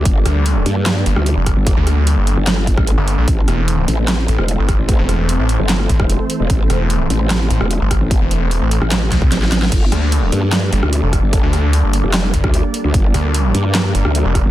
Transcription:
<<
  \new Staff \with { instrumentName = "Supersaw synth" } { \time 4/4 \key g \dorian \tempo 4 = 149 << { <g bes d' d''>1~ | <g bes d' d''>1 | <e a c' c''>1~ | <e a c' c''>1~ |
<e a c' c''>1~ | <e a c' c''>1 | <g bes d' d''>1~ | <g bes d' d''>1~ |
<g bes d' d''>1 | } \\ { a'1~ | a'1~ | a'1~ | a'1~ |
a'1~ | a'1 | a'1~ | a'1 |
bes'1 | } >> }
  \new Staff \with { instrumentName = "Wobble bass" } { \clef bass \time 4/4 \key g \dorian g,,8 r4 g,4 r16 d,8 r8 g,,16~ | g,,16 r4. g,,4 a,,8 r8. | a,,8 r4 a,,4 r16 e,,8 r8 a,,16~ | a,,16 r4. g,,8. r16 e,,8 r8 e,,16 |
a,,8 r4 a,,4 r16 e,,8 r8 a,,16~ | a,,16 r4. a,,8. r8 a,,4 | g,,8 r4 g,4 r16 d,8 r8 g,,16~ | g,,16 r4. f,,8. r16 d,8 r8 d,16 |
g,,8 r4 g,4 r16 d,8 r8 g,,16 | }
  \new Staff \with { instrumentName = "Detuned saw bass" } { \clef bass \time 4/4 \key g \dorian r8 d,4 r4 g,,16 r8 f,,8 r16 | r16 d,4 g,,8 r4. g,,8 bes,,16 | r8 e,,4 r4 a,,16 r8 g,,8 r16 | r16 e,,4 a,,8 r8. a,,16 r4 r16 |
r8 e,,4 r4 a,,16 r8 g,,8 r16 | r16 e,,4 a,,8 r8. c,8 r4 | r8 d,4 r4 g,,16 r8 f,,8 r16 | r16 d,4 g,,8 r8. g,,16 r4 r16 |
r8 d,4 r4 g,,16 r8 f,,8 r16 | }
  \new DrumStaff \with { instrumentName = "Drums" } \drummode { \time 4/4 <hh bd>8 <hh ss>8 hh8 hh8 <hc hh sn>8 hh16 ss16 hh8 <hh bd ss>8 | <hh bd>8 <hh ss>8 hh8 hh8 <hc hh sn>16 ss16 <hh bd>16 <bd ss>16 hh8 hh8 | <hh bd>8 <hh ss>8 hh8 hh8 <hc hh sn>8 hh16 ss16 hh8 <hh bd ss>8 | <hh bd>8 <hh ss>8 hh8 hh8 <hc hh sn>16 ss16 <hh bd>16 <bd ss>16 hh8 hh8 |
<hh bd>8 <hh ss>8 hh8 hh8 <hc hh sn>8 hh16 ss16 hh8 <hh bd ss>8 | <hh bd>8 hh8 hh8 hh16 ss16 <hc hh sn>8 <hh bd sn>16 bd16 <hh sn>16 sn16 <hh sn>16 sn16 | <cymc hh bd>8 <hh ss>8 hh8 hh8 <hc hh sn>8 hh16 ss16 hh8 <hh bd ss>8 | <hh bd>8 <hh ss>8 hh8 hh8 <hc hh sn>16 ss16 <hh bd>16 <bd ss>16 hh8 hh8 |
<hh bd>8 <hh ss>8 hh8 hh8 <hc hh sn>8 hh16 ss16 hh8 <hh bd ss>8 | }
>>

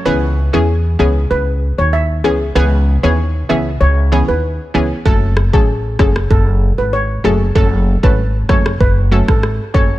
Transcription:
<<
  \new Staff \with { instrumentName = "Steel pan" } { \time 4/4 \key cis \minor \tempo 4 = 96 b'16 r8 gis'16 r8 gis'16 r16 b'16 r8 cis''16 e''16 r16 gis'16 r16 | b'16 r8 cis''16 r8 e''16 r16 cis''16 r8 b'16 r4 | a'16 r8 gis'16 r8 gis'16 r16 a'16 r8 b'16 cis''16 r16 gis'16 r16 | a'16 r8 b'16 r8 cis''16 r16 b'16 r8 a'16 r8 cis''16 r16 | }
  \new Staff \with { instrumentName = "Synth pluck" } { \time 4/4 \key cis \minor <e b cis' gis'>8. <e b cis' gis'>16 r8 <e b cis' gis'>16 r4. r16 <e b cis' gis'>16 r16 | <e b cis' gis'>8. <e b cis' gis'>16 r8 <e b cis' gis'>16 r8. <e b cis' gis'>16 r8. <e b cis' gis'>8 | <fis a cis' a'>8. <fis a cis' a'>16 r8 <fis a cis' a'>16 r4. r16 <fis a cis' a'>16 r16 | <fis a cis' a'>8. <fis a cis' a'>16 r8 <fis a cis' a'>16 r8. <fis a cis' a'>16 r8. <fis a cis' a'>8 | }
  \new Staff \with { instrumentName = "Upright bass" } { \clef bass \time 4/4 \key cis \minor cis,8. e,8. cis,8 cis,8. dis,8. cis,8 | cis,8. dis,8. cis,8 cis,8. dis,8 r16 cis,16 r16 | fis,,8. a,,8. fis,,8 fis,,8. gis,,8. fis,,8 | fis,,8. gis,,8. fis,,8 fis,,8. gis,,8 r16 fis,,16 r16 | }
  \new DrumStaff \with { instrumentName = "Drums" } \drummode { \time 4/4 r4 r4 r4 r4 | r4 r4 r4 r4 | bd8 ss16 bd16 r8 <bd ss>16 ss16 bd4 r4 | bd8. bd16 r8 <bd ss>16 ss16 bd8. <bd ss>16 ss8 bd8 | }
>>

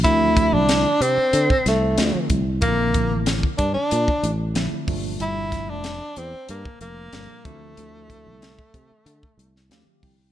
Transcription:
<<
  \new Staff \with { instrumentName = "Tenor saxophone" } { \time 4/4 \key d \minor \tempo 4 = 93 e'8. d'8. c'4 a4 r8 | bes4 r8 d'16 d'4 r4 r16 | e'8. d'8. c'8 bes8 bes4 a8~ | a2. r4 | }
  \new Staff \with { instrumentName = "Tine electric piano" } { \time 4/4 \key d \minor <d f a c' e'>4. r4. <d f a c' f'>8 r8 | <d f c' e' a'>4. r4. <d f a c' e'>8 <bes, f g a d'>8~ | <bes, f g a d'>4 r2 <bes, f g d' a'>8 <d f a c' e'>8~ | <d f a c' e'>4 r2 <d f a c' g' f''>8 g''8 | }
  \new Staff \with { instrumentName = "Fingered electric bass" } { \clef bass \time 4/4 \key d \minor d,8. c,8 r16 c16 r16 d16 r16 c,8 d,16 r16 c,8 | bes,,8. a,,8 r16 g,16 r16 bes,16 r16 a,,8 bes,,16 r16 g,,8 | g,,8. f,,8 r16 e,16 r16 g,16 r16 f,,8 g,,16 r16 d,8 | d,8. c,8 r16 c16 r16 d16 r16 c,8 d,16 r16 c,8 | }
  \new DrumStaff \with { instrumentName = "Drums" } \drummode { \time 4/4 <hh bd>8 <hh bd>8 <hh sn>8 hh8 hh16 bd16 <hh sn>8 <hh sn>8 <hh bd>8 | <hh bd>8 <hh bd>8 <hh sn>16 bd16 <hh bd>8 hh16 bd16 hh8 <hh sn>8 <hho bd>8 | hh8 <hh bd sn>8 <hh sn>8 hh8 hh16 bd16 hh8 <hh sn>8 <hh bd>8 | hh8 <hh bd>8 <hh sn>16 bd16 <hh bd>8 hh16 bd16 hh16 sn16 <hh sn>8 <hho bd>8 | }
>>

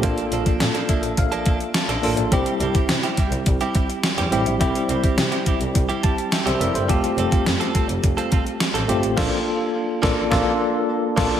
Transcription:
<<
  \new Staff \with { instrumentName = "Tine electric piano" } { \time 4/4 \key c \mixolydian \tempo 4 = 105 << { r4. e''8 f''4 a''4 | r1 | r2 r8 a''8 <e'' g''>16 <c'' e''>16 <bes' d'' e''>16 <a' c''>16~ | <a' c''>16 r2. r8. |
r1 | } \\ { <bes d' f' a'>4. r2 <bes d' f' a'>8 | <g c' e' g'>4. r2 <g c' e' g'>8 | <g c' e' g'>4. r2 r8 | <a c' f' g'>4. r2 <a c' f' g'>8 |
<bes d' f' a'>8 r4 <bes d' f' a'>8 <bes d' f' a'>8 r4 <bes d' f' a'>8 | } >> }
  \new Staff \with { instrumentName = "Clean electric guitar" } { \time 4/4 \key c \mixolydian <f bes d' a'>16 r16 <f bes d' a'>16 <f bes d' a'>16 r16 <f bes d' a'>16 <f bes d' a'>16 r8 <f bes d' a'>16 <f bes d' a'>16 r8 <f bes d' a'>16 <f bes d' a'>16 r16 | <g c' e' g'>16 r16 <g c' e' g'>16 <g c' e' g'>16 r16 <g c' e' g'>16 <g c' e' g'>16 r8 <g c' e' g'>16 <g c' e' g'>16 r8 <g c' e' g'>16 <g c' e' g'>16 r16 | <g c' e' g'>16 r16 <g c' e' g'>16 <g c' e' g'>16 r16 <g c' e' g'>16 <g c' e' g'>16 r8 <g c' e' g'>16 <g c' e' g'>16 r8 <g c' e' g'>16 <g c' e' g'>16 r16 | <g c' f' a'>16 r16 <g c' f' a'>16 <g c' f' a'>16 r16 <g c' f' a'>16 <g c' f' a'>16 r8 <g c' f' a'>16 <g c' f' a'>16 r8 <g c' f' a'>16 <g c' f' a'>16 r16 |
<f bes d' a'>8 r4 <f bes d' a'>8 <f bes d' a'>8 r4 <f bes d' a'>8 | }
  \new Staff \with { instrumentName = "Double bass" } { \clef bass \time 4/4 \key c \mixolydian bes,,8 bes,,8 bes,8 r16 bes,,16 bes,,8 r8. bes,,16 a,,16 bes,,16 | c,8 c,8 c8 r16 c,16 c,8 r8. e,16 a,,16 bes,,16 | c,8 c,8 c8 r16 c,16 c,8 r8. c,16 f,,16 g,,16 | f,,8 f,,8 f,8 r16 f,,16 f,,8 r8. a,,16 g,,16 a,,16 |
bes,,8 r4 bes,,8 bes,,8 r4 bes,,8 | }
  \new DrumStaff \with { instrumentName = "Drums" } \drummode { \time 4/4 <hh bd>16 hh16 hh16 <hh bd>16 <hh sn>16 hh16 <hh bd>16 hh16 <hh bd>16 hh16 <hh bd>16 hh16 <hh sn>16 hh16 hho16 hh16 | <hh bd>16 hh16 hh16 <hh bd>16 <hh sn>16 hh16 <hh bd>16 hh16 <hh bd>16 hh16 <hh bd>16 hh16 <hh sn>16 hh16 hh16 hh16 | <hh bd>16 hh16 hh16 <hh bd>16 <hh sn>16 hh16 <hh bd>16 hh16 <hh bd>16 hh16 <hh bd>16 hh16 <hh sn>16 hh16 hh16 hh16 | <hh bd>16 hh16 hh16 <hh bd>16 <hh sn>16 hh16 <hh bd>16 hh16 <hh bd>16 hh16 <hh bd>16 hh16 <hh sn>16 hh16 hh16 hh16 |
<cymc bd sn>4 r8 <bd sn>8 <bd sn>4 r8 <cymc bd sn>8 | }
>>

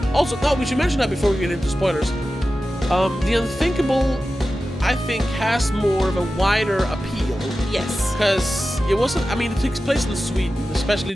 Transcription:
<<
  \new Staff \with { instrumentName = "Trumpet" } { \time 4/4 \key des \major \tempo 4 = 151 ges'8 ges'2 r4. | aes'4 bes'8 bes'8 aes'4 aes'8 c''8 | des''4 des''2 r4 | ees''4 cis''8 ces''8 a'8 gis'4 a'8 |
e'8 e'2 r8 gis'4 | c''8. des''8. ees''8 c''8. bes'8. aes'8~ | aes'8 r2. r8 | }
  \new Staff \with { instrumentName = "Steel-string acoustic guitar" } { \time 4/4 \key des \major <ges des' ees' bes'>8 <des' ees' bes'>8 <ges des' ees' bes'>8 <des' ees' bes'>8 <ges des' ees' bes'>8 <des' ees' bes'>8 <ges des' ees' bes'>8 <des' ees' bes'>8 | <des aes des' f' aes'>8 <des' f' aes'>8 <aes des' f' aes'>8 <des' f' aes'>8 <des aes des' f' aes'>8 <des' f' aes'>8 <aes des' f' aes'>8 <des' f' aes'>8 | <des aes des' f' aes'>8 <des' f' aes'>8 <aes des' f' aes'>8 <des' f' aes'>8 <des aes des' f' aes'>8 <des' f' aes'>8 <aes des' f' aes'>8 <des' f' aes'>8 | <a cis' e' gis'>8 <cis' e' gis'>8 <a cis' e' gis'>8 <cis' e' gis'>8 <a cis' e' gis'>8 <cis' e' gis'>8 <a cis' e' gis'>8 <cis' e' gis'>8 |
<a cis' e' gis'>8 <cis' e' gis'>8 <a cis' e' gis'>8 <cis' e' gis'>8 <a cis' e' gis'>8 <cis' e' gis'>8 <a cis' e' gis'>8 <cis' e' gis'>8 | <aes, ees ges c' ees' aes'>8 <ges c' ees' aes'>8 <aes, ees ges c' ees' aes'>8 <ges c' ees' aes'>8 <ges c' ees' aes'>8 <ges c' ees' aes'>8 <aes, ees ges c' ees' aes'>8 <ges c' ees' aes'>8 | <aes, des f bes f'>8 <f bes f'>8 <aes, des f bes f'>8 <f bes f'>8 <des f bes f'>8 <f bes f'>8 <aes, des f bes f'>8 <f bes f'>8 | }
  \new Staff \with { instrumentName = "Clean electric guitar" } { \clef bass \time 4/4 \key des \major <ees bes des'>8 bes8 ees8 bes8 ees8 des'8 aes16 bes16 ees8 | f8 aes8 f8 aes8 f8 des'8 aes8 f8 | f8 aes8 f8 aes8 f8 des'8 aes8 f8 | e8 gis8 e8 gis8 e8 ces'16 cis'16 gis8 e8 |
e8 gis8 e8 gis8 e8 ces'16 cis'16 gis8 e8 | <ees ges'>8 aes8 c'8 ges'8 aes8 ges'8 c'8 ges'8 | <f aes'>8 bes8 des'8 aes'8 bes8 aes'8 des'8 aes'8 | }
  \new Staff \with { instrumentName = "Picked electric bass" } { \clef bass \time 4/4 \key des \major ges,,4 f,,8 ges,,8 aes,,8 ges,,4 c,8 | des,4 c,8 c,8 des,8 bes,,8 c,8 c,8 | des,4 bes,,8 c,8 des,8 c,4 ges,,8 | a,,4 gis,,8 gis,,8 a,,8 ges,,8 gis,,8 gis,,8 |
a,,4 ges,,8 gis,,8 a,,8 gis,,4 ges,,8 | aes,,4 ges,,8 ges,,8 aes,,8 f,,8 ges,,8 ges,,8 | aes,,4 f,,8 aes,,8 bes,,8 aes,,4 f,,8 | }
  \new DrumStaff \with { instrumentName = "Drums" } \drummode { \time 4/4 <hh bd>8 hho8 <hh bd sn>8 hho8 <hh bd>8 hho8 <hh bd sn>8 hho8 | <hh bd>8 hho8 <hh bd sn>8 hho8 <hh bd>8 hho8 <hh bd sn>8 hho8 | <hh bd>8 hho8 <hh bd sn>8 hho8 <hh bd>8 hho8 <hh bd sn>8 hho8 | <hh bd>8 hho8 <hh bd sn>8 hho8 <hh bd>8 hho8 <hh bd sn>8 hho8 |
<hh bd>8 hho8 <hh bd sn>8 hho8 <bd sn>8 sn16 sn16 <bd sn>8 sn16 sn16 | <cymc bd>8 hho8 <hh bd sn>8 hho8 <hh bd>8 hho8 <hh bd sn>8 hho8 | <hh bd>8 hho8 <hh bd sn>8 hho8 <hh bd>8 hho8 <hh bd sn>8 hho8 | }
>>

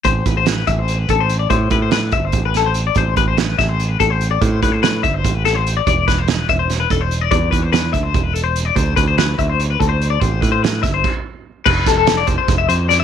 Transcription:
<<
  \new Staff \with { instrumentName = "Clean electric guitar" } { \time 7/8 \key a \minor \tempo 4 = 145 c''8 b'16 c''16 b'8 e''16 c''8 b'16 a'16 c''8 d''16 | c''8 b'16 c''16 b'8 e''16 c''8 b'16 a'16 c''8 d''16 | c''8 b'16 c''16 b'8 e''16 c''8 b'16 a'16 c''8 d''16 | c''8 b'16 c''16 b'8 e''16 c''8 b'16 a'16 c''8 d''16 |
d''8 b'16 c''16 b'8 e''16 c''8 b'16 a'16 c''8 d''16 | d''8 b'16 c''16 b'8 e''16 c''8 b'16 a'16 c''8 d''16 | c''8 b'16 c''16 b'8 e''16 c''8 b'16 a'16 c''8 d''16 | c''8 b'16 c''16 b'8 e''16 c''8 r4 r16 |
b'8 a'16 a'8 d''16 c''16 c''8 e''16 c''8 d''16 e''16 | }
  \new Staff \with { instrumentName = "Picked electric bass" } { \clef bass \time 7/8 \key a \minor a,,8 a,,4 a,,4 a,,4 | a,8 a,4 g,,8 a,,4. | a,,8 a,,4 a,,4 a,,4 | a,8 a,4 g,,8 a,,4. |
e,,8 e,,4 e,,4 e,,4 | e,8 e,4 d,8 e,,4. | d,8 d,4 d,4 d,4 | a,,8 a,4 g,,8 r4. |
f,,8 f,,4 f,,16 r16 f,,8 f,4 | }
  \new DrumStaff \with { instrumentName = "Drums" } \drummode { \time 7/8 <hh bd>8 <hh bd>8 <hh sn>8 <hh bd>8 hh8 <hh bd>8 hh8 | <hh bd>8 <hh bd>8 <hh sn>8 <hh bd>8 <hh bd>8 <hh sn>8 hh8 | <hh bd>8 <hh bd>8 <hh sn>8 <hh bd sn>8 hh8 <hh bd>8 hh8 | <hh bd>8 <hh bd>8 <hh sn>8 <hh bd>8 <hh bd>8 <hh sn>8 hh8 |
<hh bd>8 <hh bd sn>8 <hh sn>8 <hh bd>8 <hh sn>8 <hh bd>8 hh8 | <hh bd>8 <hh bd>8 <hh sn>8 <hh bd>8 <hh bd>8 hh8 hh8 | <hh bd>8 <hh bd>8 <hh sn>8 <hh bd>8 hh8 <hh bd>8 hh8 | <hh bd>8 <hh bd>8 <hh sn>8 <hh bd sn>8 <cymc bd>4. |
<cymc bd>8 <hh bd sn>8 <hh sn>8 <hh bd>8 <hh bd sn>8 hh8 <hh sn>8 | }
>>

